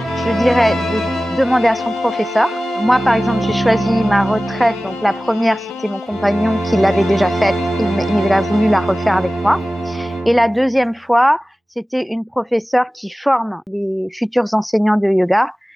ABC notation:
X:1
M:4/4
L:1/16
Q:1/4=38
K:F
V:1 name="Violin"
e4 f8- f2 z2 | f16 |]
V:2 name="Viola"
E4 F8- F2 z2 | F16 |]
V:3 name="Violin"
A, C A, C A, C A, C A, C A, C A, C A, C | A,16 |]
V:4 name="Cello" clef=bass
F,,4 z4 C,,4 z4 | F,,16 |]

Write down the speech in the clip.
Je dirais de demander à son professeur. Moi, par exemple, j'ai choisi ma retraite. Donc, la première, c'était mon compagnon qui l'avait déjà faite. Il, il a voulu la refaire avec moi. Et la deuxième fois, c'était une professeure qui forme les futurs enseignants de yoga.